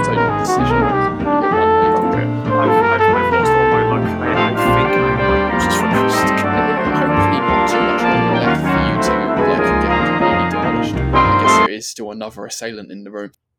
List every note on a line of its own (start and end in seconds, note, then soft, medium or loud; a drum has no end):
0.00 0.25 A#1 loud
0.00 0.15 B2 medium
0.00 0.85 C#3 medium
0.00 0.15 D#3 medium
0.00 0.15 G#3 medium
0.00 0.87 G#3 medium
0.00 0.87 B3 medium
0.00 0.16 C#4 medium
0.00 1.49 D#4 medium
0.00 0.15 B4 medium
0.14 0.24 G#3 medium
0.14 0.25 B3 medium
0.14 0.25 C#4 medium
0.14 0.25 D#4 medium
0.14 0.25 F#4 medium
0.14 0.31 A#4 medium
0.26 0.44 G#1 medium
0.26 0.46 B2 soft
0.26 0.47 D#3 soft
0.26 0.47 G#3 medium
0.26 0.48 C#4 medium
0.26 0.47 G#4 medium
0.45 0.61 F#4 medium
0.45 muted upright bass stroke soft
0.56 0.87 B1 medium
0.56 0.78 B2 medium
0.56 0.78 D#3 medium
0.56 0.79 G#3 medium
0.56 0.79 C#4 medium
0.56 0.72 G#4 medium
0.71 0.84 A#4 loud
0.76 0.87 A#3 medium
0.76 0.87 C4 medium
0.76 0.87 D4 medium
0.76 0.87 D#4 medium
0.76 0.88 A4 medium
0.82 0.94 G#4 medium
0.87 0.99 C2 medium
0.87 1.50 C3 medium
0.87 1.09 C3 soft
0.87 1.50 G3 medium
0.87 1.09 G3 medium
0.87 1.50 A#3 medium
0.87 1.09 A#3 medium
0.87 1.10 D#4 medium
0.92 1.10 G4 medium
0.99 1.09 A#1 medium
1.10 1.19 G1 medium
1.10 1.26 A#3 soft
1.19 1.38 D#2 medium
1.19 1.40 C3 medium
1.19 1.41 G3 medium
1.19 1.41 A#3 medium
1.19 1.41 D#4 medium
1.25 1.41 D4 medium
1.39 1.54 G4 medium
1.39 muted upright bass stroke soft
1.50 1.81 F2 medium
1.50 2.14 D#3 medium
1.50 1.71 F3 soft
1.50 2.14 F#3 medium
1.50 1.72 A3 medium
1.50 3.38 A3 medium
1.50 1.72 D#4 medium
1.50 2.14 F4 medium
1.50 1.72 F#4 medium
1.50 2.15 A4 medium
1.81 2.12 F#2 medium
1.81 2.03 F3 medium
1.81 2.03 A3 medium
1.81 2.04 D#4 medium
1.81 2.04 F#4 medium
2.02 2.13 A#3 medium
2.02 2.13 C4 medium
2.02 2.13 D4 medium
2.02 2.13 F4 medium
2.02 2.14 A4 medium
2.13 2.44 A#2 medium
2.13 2.76 C3 medium
2.13 2.35 A#3 medium
2.13 2.76 D4 medium
2.13 2.35 D4 medium
2.13 2.35 A4 medium
2.13 2.36 C5 medium
2.45 2.75 A2 loud
2.45 2.66 A#3 medium
2.45 2.66 D4 medium
2.45 2.67 A4 medium
2.45 2.67 C5 medium
2.50 2.69 C5 medium
2.64 2.75 G3 medium
2.64 2.75 A#3 medium
2.64 2.75 D4 medium
2.64 2.76 F4 medium
2.64 2.76 A4 loud
2.64 2.83 A4 loud
2.75 3.07 G2 medium
2.75 3.38 F3 medium
2.75 2.97 G3 soft
2.75 2.98 A#3 soft
2.75 2.98 F4 medium
2.75 4.63 G4 medium
2.75 2.99 A4 medium
2.81 2.98 A#4 loud
2.99 3.15 A4 medium
3.08 3.38 F2 loud
3.08 3.29 G3 medium
3.08 3.30 A#3 medium
3.08 3.30 F4 medium
3.08 3.30 A4 medium
3.14 3.30 B4 loud
3.32 3.46 A#4 medium
3.38 3.70 C2 loud
3.38 3.61 C3 medium
3.38 4.01 D#3 medium
3.38 3.61 A#3 medium
3.38 4.01 C4 medium
3.38 3.61 D#4 medium
3.43 3.62 G4 medium
3.43 3.93 A4 medium
3.71 4.01 A#1 loud
3.71 3.92 C3 medium
3.71 3.92 A#3 medium
3.71 3.92 D#4 medium
3.71 3.92 G4 medium
3.90 4.01 A3 medium
3.90 4.01 C4 medium
3.90 4.02 D#4 medium
3.90 4.02 F4 medium
3.90 4.02 G4 medium
4.02 4.33 F1 medium
4.02 4.64 F3 medium
4.02 4.24 F3 medium
4.02 4.65 A3 medium
4.02 4.24 A3 medium
4.02 4.65 D#4 medium
4.02 4.24 D#4 medium
4.02 4.24 G4 medium
4.22 4.33 A3 medium
4.22 4.33 C4 medium
4.22 4.34 C4 medium
4.22 4.33 D#4 medium
4.22 4.34 G4 medium
4.22 4.34 A4 medium
4.22 4.34 D#5 medium
4.33 4.64 A1 loud
4.33 4.55 F3 medium
4.33 4.43 A3 medium
4.33 4.55 A3 medium
4.33 4.44 C4 medium
4.33 4.44 D#4 medium
4.33 4.56 D#4 medium
4.33 4.44 F4 medium
4.33 4.56 G4 medium
4.33 4.44 A4 medium
4.33 4.44 C5 medium
4.33 4.44 F5 loud
4.54 4.84 G3 medium
4.54 4.83 D4 medium
4.54 4.84 D4 medium
4.54 4.83 F4 medium
4.54 4.83 G4 loud
4.54 4.83 C5 loud
4.54 4.83 F5 loud
4.64 4.83 A#1 loud
4.64 4.86 A#2 soft
4.64 5.73 D3 medium
4.64 4.87 G3 medium
4.64 5.73 A#3 medium
4.64 4.83 A#3 medium
4.64 7.13 C4 medium
4.64 4.83 C4 medium
4.64 4.87 C4 medium
4.64 4.83 D4 medium
4.64 4.83 F4 medium
4.64 5.73 G4 medium
4.64 4.83 G4 medium
4.68 4.87 D4 medium
4.84 5.17 G3 medium
4.84 5.17 D4 medium
4.84 5.16 F4 loud
4.84 5.17 G4 medium
4.84 5.16 C5 loud
4.84 5.16 D5 loud
4.84 5.16 G5 loud
4.84 muted upright bass stroke soft
4.96 5.27 C2 loud
4.96 5.18 A#2 medium
4.96 5.18 G3 medium
4.96 5.18 C4 medium
4.96 5.18 D4 medium
5.17 5.46 G3 loud
5.17 5.46 D4 medium
5.17 5.46 F4 loud
5.17 5.47 G4 loud
5.17 5.46 C5 medium
5.17 5.46 D5 loud
5.17 5.46 G5 loud
5.28 5.58 D2 medium
5.28 5.49 A#2 soft
5.28 5.49 G3 soft
5.28 5.50 C4 medium
5.28 5.50 D4 medium
5.49 5.80 F3 loud
5.49 5.80 G3 loud
5.49 5.80 A#3 loud
5.49 5.80 G4 loud
5.49 5.79 D5 loud
5.49 5.80 F5 loud
5.49 5.80 A#5 loud
5.59 5.90 F2 medium
5.59 5.80 A#2 medium
5.59 5.81 G3 medium
5.59 5.81 C4 medium
5.59 5.81 D4 medium
5.80 5.91 A3 medium
5.80 5.92 F4 medium
5.80 5.92 A#4 loud
5.80 5.92 D5 medium
5.80 5.91 A5 loud
5.90 6.21 A2 loud
5.90 6.12 A2 medium
5.90 6.53 D#3 medium
5.90 6.12 G3 soft
5.90 6.53 A3 medium
5.90 6.08 A3 medium
5.90 6.08 C4 medium
5.90 6.11 C4 loud
5.90 6.13 C4 medium
5.90 6.09 D#4 medium
5.90 6.11 D#4 medium
5.90 6.12 D#4 loud
5.90 6.53 G4 medium
5.90 6.09 G4 medium
5.90 6.11 G4 loud
5.90 6.12 A4 medium
5.90 6.09 B4 medium
5.90 6.12 C5 loud
5.90 6.12 G5 loud
5.94 6.13 D#4 medium
6.12 6.41 G3 medium
6.12 6.41 C4 medium
6.12 6.41 C4 loud
6.12 6.41 D#4 medium
6.12 6.41 G4 loud
6.12 6.41 A4 medium
6.12 6.41 D#5 loud
6.22 6.52 G2 loud
6.22 6.43 A2 medium
6.22 6.43 G3 medium
6.22 6.44 C4 medium
6.22 6.44 D#4 medium
6.43 6.74 F#3 medium
6.43 6.74 A3 medium
6.43 6.74 C4 medium
6.43 6.73 D4 medium
6.43 6.74 F#4 medium
6.43 6.74 A4 medium
6.43 6.74 D5 loud
6.53 6.84 D2 medium
6.53 7.15 D3 medium
6.53 6.74 D3 soft
6.53 8.40 A#3 medium
6.53 6.75 A#3 medium
6.53 6.75 C4 medium
6.53 7.15 F#4 medium
6.53 6.75 F#4 medium
6.74 6.85 F#3 medium
6.74 6.85 A3 medium
6.74 6.87 A3 medium
6.74 6.86 C4 medium
6.74 6.86 D4 medium
6.74 6.87 F#4 medium
6.74 6.87 C5 loud
6.85 7.15 D#2 loud
6.85 7.06 D3 medium
6.85 7.05 F#3 medium
6.85 7.05 A3 medium
6.85 7.06 A#3 medium
6.85 7.06 C4 medium
6.85 7.05 D4 medium
6.85 7.07 F#4 medium
6.85 7.06 F#4 medium
6.85 7.06 A4 medium
6.85 7.06 D5 loud
7.06 7.35 F3 medium
7.06 7.34 A#3 medium
7.06 7.36 A#3 loud
7.06 7.35 D4 medium
7.06 7.36 F4 medium
7.06 7.36 A4 medium
7.06 7.36 D5 loud
7.16 7.34 G2 loud
7.16 8.40 F3 medium
7.16 8.40 G3 medium
7.16 7.37 G3 medium
7.16 7.38 A#3 medium
7.16 7.38 F4 medium
7.16 8.40 G4 medium
7.16 7.38 A4 medium
7.36 7.68 A#3 medium
7.36 7.67 D4 medium
7.36 7.69 D4 loud
7.36 7.67 F4 loud
7.36 7.69 A4 medium
7.36 7.69 A#4 medium
7.36 7.69 F5 loud
7.36 muted upright bass stroke soft
7.48 7.66 D#2 loud
7.48 7.68 G3 medium
7.48 7.69 A#3 medium
7.48 7.69 F4 medium
7.48 7.69 A4 medium
7.68 7.97 A#3 loud
7.68 7.97 D4 medium
7.68 7.98 D4 medium
7.68 7.97 F4 medium
7.68 7.98 A4 loud
7.68 7.98 A#4 medium
7.68 7.98 F5 loud
7.68 muted upright bass stroke soft
7.79 8.10 D2 medium
7.79 8.00 G3 soft
7.79 8.00 A#3 medium
7.79 8.01 F4 medium
7.79 8.01 A4 medium
8.00 8.29 D3 loud
8.00 8.29 F3 loud
8.00 8.29 A#3 loud
8.00 8.30 F4 loud
8.00 8.30 A#4 medium
8.00 8.30 D5 medium
8.00 8.29 A5 loud
8.11 8.41 A#1 loud
8.11 8.31 G3 medium
8.11 8.32 A#3 medium
8.11 8.32 F4 medium
8.11 8.32 A4 medium
8.30 8.41 F#3 medium
8.30 8.37 A#3 medium
8.30 8.41 C#4 medium
8.30 8.37 D4 medium
8.30 8.41 D#4 medium
8.30 8.41 F4 medium
8.30 8.38 F4 medium
8.30 8.37 G4 medium
8.30 8.41 A#4 medium
8.30 8.37 A#4 medium
8.30 8.38 D5 medium
8.30 8.38 G5 loud
8.41 8.73 D#2 loud
8.41 9.03 D#3 medium
8.41 8.63 D#3 medium
8.41 9.66 F#3 medium
8.41 8.63 F#3 medium
8.41 8.52 A#3 medium
8.41 9.03 C#4 medium
8.41 8.51 C#4 medium
8.41 8.64 C#4 medium
8.41 9.04 D#4 medium
8.41 8.52 F4 medium
8.41 8.53 F#4 medium
8.41 8.52 A#4 medium
8.45 8.53 C#4 medium
8.45 8.64 F4 medium
8.45 8.53 F5 loud
8.62 8.91 F#3 medium
8.62 8.91 A#3 medium
8.62 8.92 A#3 medium
8.62 8.91 C#4 medium
8.62 8.92 F4 medium
8.62 8.93 F#4 medium
8.62 8.93 C#5 loud
8.73 8.84 C#2 loud
8.73 8.94 D#3 medium
8.73 8.95 F#3 medium
8.73 8.95 C#4 medium
8.73 8.95 F4 medium
8.84 8.94 A#1 medium
8.94 9.04 F#1 medium
8.94 9.23 F#3 medium
8.94 9.23 A3 medium
8.94 9.23 C4 medium
8.94 9.23 E4 medium
8.94 9.24 F#4 medium
8.94 9.23 C5 medium
9.04 9.35 D2 medium
9.04 9.67 C3 medium
9.04 9.26 D3 soft
9.04 9.67 B3 medium
9.04 9.26 C4 soft
9.04 9.66 E4 medium
9.04 9.26 F#4 medium
9.08 9.27 B4 medium
9.25 9.37 A3 medium
9.25 9.37 C4 medium
9.25 9.37 E4 medium
9.25 9.38 F#4 medium
9.25 9.38 A4 medium
9.25 9.38 E5 loud
9.36 9.67 E2 medium
9.36 9.57 D3 medium
9.36 9.55 G#3 medium
9.36 9.57 C4 medium
9.36 9.57 E4 medium
9.36 9.58 F#4 medium
9.36 9.57 A4 medium
9.36 9.58 B4 medium
9.36 9.57 C5 medium
9.36 9.57 G#5 loud
9.56 9.85 A#2 medium
9.56 9.85 F3 medium
9.56 9.85 G#3 medium
9.56 9.67 G#3 medium
9.56 9.67 C#4 medium
9.56 9.67 D#4 medium
9.56 9.67 F4 medium
9.56 9.86 F4 medium
9.56 9.67 A#4 medium
9.56 9.86 A#4 medium
9.56 9.86 D#5 medium
9.56 9.86 G#5 loud
9.67 9.98 C#2 loud
9.67 10.92 C#3 medium
9.67 9.88 C#3 soft
9.67 11.66 F3 medium
9.67 9.89 F3 medium
9.67 10.92 A#3 medium
9.67 9.89 A#3 medium
9.67 10.92 D#4 medium
9.67 9.89 D#4 medium
9.87 10.16 A#2 medium
9.87 10.16 F3 loud
9.87 10.16 A#3 loud
9.87 10.17 G#4 medium
9.87 10.17 D#5 medium
9.87 10.17 F5 medium
9.87 10.17 A#5 loud
9.99 10.29 D#2 loud
9.99 10.20 C#3 medium
9.99 10.20 F3 medium
9.99 10.20 A#3 medium
9.99 10.21 D#4 medium
10.19 10.48 A#2 medium
10.19 10.48 F3 medium
10.19 10.30 G#3 medium
10.19 10.48 A#3 medium
10.19 10.30 C#4 medium
10.19 10.30 D#4 medium
10.19 10.30 F4 medium
10.19 10.48 G#4 medium
10.19 10.30 A#4 medium
10.19 10.49 D#5 loud
10.19 10.49 F5 medium
10.19 10.49 A#5 loud
10.31 10.61 F2 medium
10.31 10.51 C#3 medium
10.31 10.52 F3 soft
10.31 10.52 A#3 medium
10.31 10.53 D#4 medium
10.51 10.61 A#2 medium
10.51 10.61 F3 medium
10.51 10.61 G#3 medium
10.51 10.62 F4 medium
10.51 10.62 A#4 medium
10.51 10.62 D#5 medium
10.51 10.62 G#5 loud
10.62 10.72 C#2 medium
10.62 10.82 A#2 medium
10.62 10.83 C#3 medium
10.62 10.82 F3 medium
10.62 10.83 F3 medium
10.62 10.82 A#3 medium
10.62 10.83 A#3 medium
10.62 10.84 D#4 medium
10.62 10.82 G#4 medium
10.62 10.82 D#5 medium
10.62 10.82 F5 medium
10.62 10.82 A#5 medium
10.72 10.83 A#1 medium
10.83 10.93 G#1 medium
10.93 11.24 C2 loud
10.93 11.15 C3 medium
10.93 11.55 D#3 medium
10.93 11.15 F3 medium
10.93 11.55 A#3 medium
10.93 11.15 A#3 medium
10.93 11.66 D#4 medium
10.93 11.16 D#4 medium
11.13 11.42 D#3 loud
11.13 11.42 G3 medium
11.13 11.42 G3 loud
11.13 11.42 C4 loud
11.13 11.42 D4 medium
11.13 11.42 D#4 medium
11.13 11.42 F4 medium
11.13 11.43 A#4 medium
11.13 11.43 A#4 loud
11.13 11.42 D#5 loud
11.13 11.42 G5 loud
11.13 11.43 C6 loud
11.24 11.55 G2 loud
11.24 11.45 C3 medium
11.24 11.45 F3 medium
11.24 11.46 A#3 medium
11.24 11.46 D#4 medium
11.44 11.66 D#3 loud
11.44 11.55 G3 medium
11.44 11.66 A3 loud
11.44 11.55 C4 medium
11.44 11.66 C4 loud
11.44 11.55 D#4 medium
11.44 11.55 F4 medium
11.44 11.55 A4 medium
11.44 11.66 A4 loud
11.44 11.66 D#5 loud
11.44 11.66 F5 loud
11.44 11.66 C6 loud
11.56 11.66 F2 medium
11.56 11.66 C3 medium
11.56 11.66 F3 medium
11.56 11.66 A3 medium
11.56 11.66 C4 medium
11.56 11.66 D#4 medium
11.56 11.66 A4 medium